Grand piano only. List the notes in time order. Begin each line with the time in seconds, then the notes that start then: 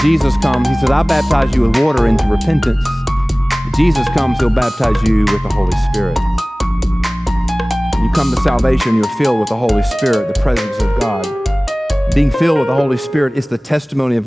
0.00 C6
0.21 A#5
0.43 G#5
0.65 G5
0.87 C6
1.09 A#5
1.31 C6
1.75 A#5
1.97 G#5
2.19 G5
2.63 F6
2.85 D#6
3.07 C#6
3.52 C6
3.73 A#5
3.96 G#5
4.17 G5
4.39 F6
4.62 D#6
4.83 C#6
5.28 C6
5.50 A#5
5.72 G#5
6.16 A#5
6.38 D#6
6.60 C#6
7.04 C6
7.27 A#5
7.49 G#5
7.71 G5
7.93 A#5
8.15 D#6
8.37 C#6
8.81 C6
9.03 A#5
9.25 G#5
9.69 F5
9.91 D#5
10.13 C#5
10.57 C5
10.80 A#4
11.01 G#4
11.23 G4
11.46 F5
11.67 D#5
11.90 C#5
12.34 C5
12.56 A#4
12.78 G#4